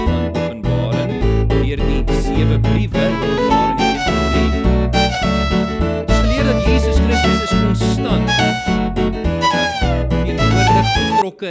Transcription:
0.06 upright bass E2, steel-string acoustic guitar E3 B3 D4 G#4
0.34 steel-string acoustic guitar E3 B3 D4 G#4
0.63 upright bass B1, steel-string acoustic guitar E3 B3 D4 G#4
0.92 steel-string acoustic guitar E3 B3 D4 G#4
1.09 steel-string acoustic guitar B3 D4 G#4
1.21 upright bass A1, steel-string acoustic guitar C#3 E3 A3 C#4 G4
1.50 steel-string acoustic guitar C#3 E3 A3 C#4 G4
1.77 upright bass E1, steel-string acoustic guitar C#3 E3 A3 C#4 G4
2.07 steel-string acoustic guitar C#3 E3 A3 C#4 G4
2.24 steel-string acoustic guitar A3 C#4 G4
2.34 upright bass A1, steel-string acoustic guitar C#3 E3 A3 C#4 G#4
2.64 steel-string acoustic guitar C#3 E3 A3 C#4 G#4
2.92 upright bass E1, steel-string acoustic guitar C#3 E3 A3 C#4 G#4, violin C#5
3.11 violin E4
3.21 steel-string acoustic guitar C#3 E3 A3 C#4 G#4, violin G#4
3.38 steel-string acoustic guitar A3 C#4 G#4, violin B4
3.49 upright bass F#1, steel-string acoustic guitar C#3 E3 A3 C#4 F#4, violin A4
3.78 steel-string acoustic guitar C#3 E3 A3 C#4 F#4, violin G5
3.97 violin F#5
4.06 upright bass C#2, steel-string acoustic guitar C#3 E3 A3 C#4 F#4, violin E5
4.33 steel-string acoustic guitar C#3 E3 A3 C#4 F#4
4.52 steel-string acoustic guitar A3 C#4 F#4
4.64 upright bass B1, steel-string acoustic guitar B2 F#3 A3 D4 F#4
4.93 steel-string acoustic guitar B2 F#3 A3 D4 F#4, violin G5
5.12 violin F#5
5.22 upright bass C#2, steel-string acoustic guitar B2 F#3 A3 D4 F#4, violin E5
5.50 upright bass D2, steel-string acoustic guitar B2 F#3 A3 D4 F#4
5.68 steel-string acoustic guitar A3 D4 F#4
5.79 upright bass E2, steel-string acoustic guitar E3 A3 D4 E4 A4
6.08 upright bass A1, steel-string acoustic guitar E3 A3 D4 E4 A4, violin E5
6.27 violin D#5
6.37 upright bass B1, steel-string acoustic guitar E3 A3 D4 E4 A4, violin D5
6.65 upright bass C#2, steel-string acoustic guitar E3 A3 D4 E4 A4
6.82 steel-string acoustic guitar D4 E4 A4
6.94 upright bass D2, steel-string acoustic guitar D3 F#3 A3 C#4 F#4
7.12 violin F#5
7.23 steel-string acoustic guitar D3 F#3 A3 C#4 F#4, violin E5
7.50 upright bass A1, steel-string acoustic guitar D3 F#3 A3 C#4 F#4
7.80 steel-string acoustic guitar D3 F#3 A3 C#4 F#4
7.97 steel-string acoustic guitar A3 C#4 F#4
8.09 upright bass B1, steel-string acoustic guitar B2 F#3 A3 D#4 F#4
8.28 violin G#5
8.38 steel-string acoustic guitar B2 F#3 A3 D#4 F#4, violin F#5
8.66 upright bass F#1, steel-string acoustic guitar B2 F#3 A3 D#4 F#4
8.96 steel-string acoustic guitar B2 F#3 A3 D#4 F#4
9.12 steel-string acoustic guitar A3 D#4 F#4
9.24 upright bass E2, steel-string acoustic guitar E3 B3 D4 G#4
9.42 violin B5
9.52 steel-string acoustic guitar E3 B3 D4 G#4, violin G#5
9.81 upright bass B1, steel-string acoustic guitar E3 B3 D4 G#4
10.10 steel-string acoustic guitar E3 B3 D4 G#4
10.27 steel-string acoustic guitar B3 D4 G#4
10.38 upright bass A1, steel-string acoustic guitar C#3 E3 A3 C#4 G#4, violin E5
10.53 violin F#5
10.67 steel-string acoustic guitar C#3 E3 A3 C#4 G#4, violin A5
10.84 violin G5
10.95 upright bass E2, steel-string acoustic guitar C#3 E3 A3 C#4 G#4, violin G#5
11.13 violin A5

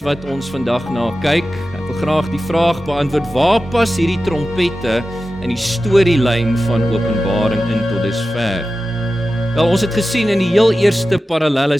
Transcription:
0.02 double bass section F#1, marimba F#2, cello section F#2, violin section A#4 C#6 D6
0.31 marimba F#2
0.59 marimba F#3
0.86 marimba F#3, felt piano G#5
1.16 marimba F#3
1.44 marimba F#2
1.72 marimba F#3
1.99 marimba F#3
2.28 marimba F#2
2.56 marimba F#2
2.82 double bass section F#1, cello section F#2, marimba F#2, violin section A#4
3.12 marimba F#2, felt piano F#5
3.40 marimba F#3
3.69 marimba F#3
3.96 marimba F#3
4.24 marimba F#2
4.52 marimba F#3
4.81 marimba F#3
5.08 marimba F#2
5.36 marimba F#2
5.63 double bass section A#1, cello section A#2, marimba A#2, violin section C#5 F6 G6
5.92 marimba A#2
6.20 marimba A#3
6.49 marimba A#3
6.76 marimba A#3, felt piano A#4, violin section G#6
7.05 marimba A#2
7.33 marimba A#3
7.62 marimba A#3
7.89 marimba A#2
8.17 marimba A#2
8.43 double bass section A#1, cello section A#2, marimba A#2, violin section C#5
8.73 marimba A#2
9.00 marimba A#3
9.29 marimba A#3
9.56 marimba A#3
9.83 marimba A#2
10.12 marimba A#3
10.40 marimba A#3
10.68 marimba A#2
10.97 marimba A#2

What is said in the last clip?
wat ons vandag na kyk. Ek wil graag die vraag beantwoord: Waar pas hierdie trompette in die storielyn van Openbaring in tot dusver? Wel ons het gesien in die heel eerste parallelle